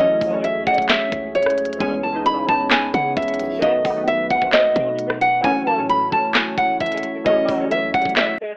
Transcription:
Already playing: E3 A3 C#4 C#5
0.00 F#1 F#3 A3 C#4 G#4 D#5
0.21 F#1, kick, open hi-hat
0.30 E3 F#3 A3 C#4
0.44 E5, closed hi-hat
0.55 C#2
0.67 F#1 F#5, kick, closed hi-hat
0.74 kick, closed hi-hat
0.82 closed hi-hat
0.89 E5, snare, clap, closed hi-hat
1.12 C#2, kick, closed hi-hat
1.35 C#5, closed hi-hat
1.43 cross-stick, closed hi-hat
1.50 closed hi-hat
1.58 closed hi-hat
1.65 closed hi-hat
1.73 closed hi-hat
1.79 C#2 E3 G#3 B3 C#4 G#5, kick, closed hi-hat
2.03 A5
2.12 E3 G#3 B3 D#4
2.26 B5, closed hi-hat
2.47 C#2 E3 G#3 B3 D#4 A5, kick
2.71 G#5, snare, clap, closed hi-hat
2.94 C#3 F#5, kick, closed hi-hat
3.17 C#2 E5, kick, closed hi-hat
3.22 closed hi-hat
3.28 closed hi-hat
3.34 closed hi-hat
3.40 closed hi-hat
3.61 B1 D#3 F#3 A3 B3 D#4 F#4 B4 D#5, kick, closed hi-hat
3.85 B1, kick, open hi-hat
3.94 D#3 F#3 A3 B3
4.08 E5, closed hi-hat
4.30 B1 F#5, kick, closed hi-hat
4.42 kick
4.53 D#5, snare, clap, closed hi-hat
4.76 B2, kick, closed hi-hat
4.99 closed hi-hat
5.10 cross-stick
5.21 F#5, closed hi-hat
5.42 F#1 E3 F#3 A3 C#4 E4 C#5 G#5, kick, closed hi-hat
5.67 A5
5.76 A2 E3 F#3 A3 C#4
5.90 B5, closed hi-hat
6.10 F#1 E3 F#3 A3 C#4 A5, kick
6.35 G#5, snare, clap, closed hi-hat
6.58 F#1 F#5, kick, closed hi-hat
6.80 F#1 E5, kick, closed hi-hat
6.86 closed hi-hat
6.92 closed hi-hat
6.97 closed hi-hat
7.03 closed hi-hat
7.24 F#1 E3 F#3 A3 C#4 D#5, kick, closed hi-hat
7.49 F#1, kick, open hi-hat
7.58 E3 F#3 A3 C#4
7.71 E5, closed hi-hat
7.83 C#2
7.94 F#1 F#5, kick, closed hi-hat
8.02 F#1, kick, closed hi-hat
8.09 closed hi-hat
8.17 E5, snare, clap, closed hi-hat

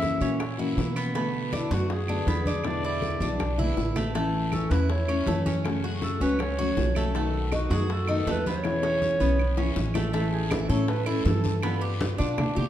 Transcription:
Already playing: F#2 C#3 E3 A#3 C#4 E4 F#4 E5
0.02 high bongo, high conga, short guiro
0.20 A#2 E3 A#3 C#4 F#4, high conga, short guiro
0.40 muted steel-string acoustic guitar stroke, high bongo, high conga, long guiro, claves
0.58 E3 A#3 C#4 E4 F#4, high bongo, high conga
0.76 B2 E3 A#3 C#4 F#4, high bongo, low bongo, high conga, short guiro
0.96 B3, high bongo, short guiro, claves
1.14 B2 D3 A3 B3 F#4, high bongo, high conga, long guiro
1.34 high bongo, high conga
1.53 D4 E4, high bongo, high conga, short guiro, claves
1.71 F#2 D3 A3 B3 F#4, high conga, short guiro
1.90 G#4, muted steel-string acoustic guitar stroke, high bongo, high conga, long guiro
2.07 D3 A3 B3 D4 F#4, high bongo, high conga, claves
2.26 E2 D3 A3 B3 F#4, high bongo, low bongo, high conga, short guiro
2.46 D4, high bongo, high conga, short guiro
2.63 B2 D3 G#3 B3 E4 D5, high bongo, high conga, long guiro, claves
2.83 E4 D5, high bongo, high conga
3.02 high bongo, high conga, short guiro
3.20 B1 D3 G#3 B3 D4 E4, high conga, short guiro
3.39 muted steel-string acoustic guitar stroke, high bongo, high conga, long guiro, claves
3.58 D3 G#3 B3 E4, high bongo, low conga
3.76 A1 D3 G#3 B3 E4, high bongo, low bongo, short guiro
3.96 A3, high bongo, low conga, short guiro, claves
4.14 E3 A3 C#4 E4, high bongo, high conga, long guiro
4.33 high bongo, high conga
4.52 C#4 A4, high bongo, high conga, short guiro, claves
4.70 E2 A3 C#4 E4 B4, high conga, short guiro
4.89 C#5, muted steel-string acoustic guitar stroke, high bongo, high conga, long guiro
5.07 A3 C#4 E4, high bongo, high conga, claves
5.26 F#2 E3 A3 C#4 E4, high bongo, low bongo, high conga, short guiro
5.46 C#4, high bongo, high conga, short guiro
5.63 C#3 F#3 A3 C#4 F#4, high bongo, high conga, long guiro, claves
5.84 F#4, high bongo, high conga
6.02 A4, high bongo, high conga, short guiro
6.20 C#2 F#3 A3 C#4 F#4 B4, high conga, short guiro
6.39 C#5, muted steel-string acoustic guitar stroke, high bongo, high conga, long guiro, claves
6.58 F#3 A3 C#4 F#4, high bongo, high conga
6.76 B1 F#3 A3 C#4 F#4, high bongo, low bongo, high conga, short guiro
6.95 A3, high bongo, high conga, short guiro, claves
7.14 B2 D#3 A3 B3 F#4, high bongo, high conga, long guiro
7.34 high bongo, high conga
7.52 D#4 F#4, high bongo, high conga, short guiro, claves
7.70 F#2 D#3 A3 B3 F#4 G#4, high conga, short guiro
7.89 A4, muted steel-string acoustic guitar stroke, high bongo, high conga, long guiro
8.07 D#3 A3 B3 D#4 F#4, high bongo, high conga, claves
8.27 E2 D#3 A3 B3 B4, high bongo, low bongo, high conga, short guiro
8.46 B3 C#5, high bongo, high conga, short guiro
8.63 B2 E3 G#3 C#4 E4, high bongo, high conga, long guiro, claves
8.83 C#4, high bongo, high conga
9.02 high conga, short guiro
9.19 B1 E3 G#3 B3 C#4 E4, high conga, short guiro
9.39 muted steel-string acoustic guitar stroke, high conga, long guiro, claves
9.57 E3 G#3 C#4 E4, low bongo, high conga
9.76 A1 E3 G#3 C#4 E4, low bongo, high conga, short guiro
9.94 A3, low bongo, high conga, short guiro, claves
10.13 E3 A3 C#4 E4 A4, high bongo, high conga, long guiro
10.32 G#4, high bongo, high conga
10.51 E4 A4, high bongo, high conga, short guiro, claves
10.69 A2 A3 C#4 E4 A4 C#5, high bongo, high conga, short guiro
10.88 B4, muted steel-string acoustic guitar stroke, high bongo, high conga, long guiro
11.06 A3 C#4 E4 A4, high conga, claves
11.25 G2 E3 A3 C#4 E4 A4, high bongo, low bongo, high conga, short guiro
11.44 high bongo, high conga, short guiro
11.63 G3 B3 F4, high bongo, high conga, long guiro, claves
11.81 G4, high bongo, high conga
12.01 high bongo, high conga, short guiro
12.18 B2 B3 D4 F4, high bongo, high conga, short guiro
12.38 muted steel-string acoustic guitar stroke, high bongo, high conga, low conga, long guiro, claves
12.55 B2 B3 F4 G4, high conga, low conga

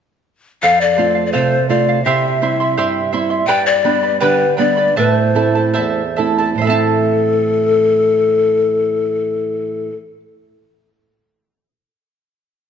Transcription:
0.63 F2 A4 C5 F5
0.81 D5
0.97 A3 C4 F4 A4 C5 F5
1.15 C5 F5
1.26 D5
1.32 C3 A4 C5 F5
1.69 A3 C4 F4 A4 C5 D5 F5
1.89 C5 F5
2.04 C3 E4 G4 C5 E5 C6
2.42 G3 C4 E4 C5 E5 C6
2.60 E4 E5 C6
2.77 G2 E4 G4 C5 E5 C6
3.12 G3 C4 E4 C5 E5 C6
3.30 E4 E5 C6
3.47 G2 G4 B4 D5 G5 B5
3.66 D5
3.84 G3 B3 D4 B4 D5 G5 B5
4.03 B4 D5 B5
4.21 D3 G4 B4 D5 G5 B5
4.57 G3 B3 D4 B4 D5 G5 B5
4.77 B4 D5 B5
4.96 A2 E4 A4 B4 C5 E5 A5
5.13 C5
5.35 A3 C4 E4 A4 E5 A5
5.55 E4 A4 A5
5.74 E2 E4 A4 C5 E5 A5
6.16 A3 C4 E4 A4 E5 A5
6.38 E4 A4 A5
6.55 A2 C5
6.59 E3 A3 A4 E5
6.65 C4 E4 A4
6.70 E4 A5

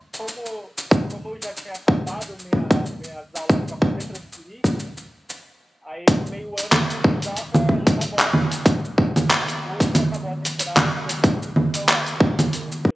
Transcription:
0.14 cabasa
0.28 cabasa
0.46 cabasa
0.78 cabasa
0.91 kick, cabasa
1.10 cabasa
1.42 cabasa
1.57 cabasa
1.74 cabasa
1.88 kick
2.07 cabasa
2.21 cabasa
2.39 cabasa
2.53 kick
2.71 kick, cabasa
2.86 cabasa
3.04 cabasa
3.36 cabasa
3.49 kick, cabasa
3.68 cabasa
3.82 kick
4.00 cabasa
4.15 cabasa
4.33 cabasa
4.64 kick, cabasa
4.79 cabasa
4.97 cabasa
5.30 cabasa
6.08 kick, closed hi-hat, cabasa
6.26 cabasa
6.58 closed hi-hat, cabasa
6.72 clap, closed hi-hat, low conga, cabasa
6.90 closed hi-hat, cabasa
7.04 kick
7.22 closed hi-hat, cabasa
7.37 closed hi-hat, cabasa
7.54 low conga, cabasa
7.69 kick
7.87 kick, closed hi-hat, cabasa
8.01 closed hi-hat, cabasa
8.19 clap, cabasa
8.33 low conga
8.52 closed hi-hat, cabasa
8.66 kick, closed hi-hat, cabasa
8.85 cabasa
8.98 kick
9.16 closed hi-hat, low conga, cabasa
9.30 clap, closed hi-hat, cabasa
9.48 closed hi-hat, cabasa
9.80 kick, closed hi-hat, cabasa
9.95 closed hi-hat, low conga, cabasa
10.14 cabasa
10.45 closed hi-hat, cabasa
10.59 closed hi-hat, cabasa
10.77 clap, low conga, cabasa
11.09 closed hi-hat, cabasa
11.24 kick, closed hi-hat, cabasa
11.42 cabasa
11.56 low conga
11.74 closed hi-hat, cabasa
11.89 clap, closed hi-hat, cabasa
12.06 closed hi-hat, cabasa
12.20 kick
12.39 closed hi-hat, low conga, cabasa
12.53 closed hi-hat, cabasa
12.72 cabasa
12.85 kick

